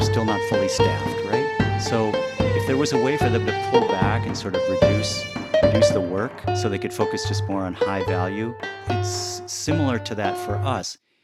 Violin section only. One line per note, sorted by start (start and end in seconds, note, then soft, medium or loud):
0.00 0.23 A4 medium
0.26 0.72 A#4 medium
0.72 0.79 C5 medium
0.79 1.33 A#4 medium
1.33 1.60 A4 medium
1.60 1.87 G4 medium
1.87 2.14 A4 medium
2.15 2.41 C5 medium
2.41 2.95 A#4 medium
2.95 3.20 A4 medium
3.23 3.49 F#4 medium
3.49 3.80 G4 medium
3.84 3.90 C5 medium
3.90 4.29 A#4 medium
4.56 4.81 C5 medium
4.83 5.54 D5 medium